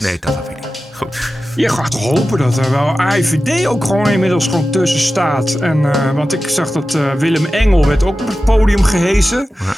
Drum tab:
HH |--o--oo---o---o-|--o--oo---o---o-|--o--oo---o---o-|--o--oo---o---o-|
T1 |----------------|----------------|----------------|----------------|

HH |--o--oo---o---o-|
T1 |-----------o----|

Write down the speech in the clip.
Nee, dat dan weer niet. Goed. Je gaat hopen dat er wel AIVD ook gewoon inmiddels gewoon tussen staat. En, eh, want ik zag dat eh, Willem Engel werd ook op het podium gehezen.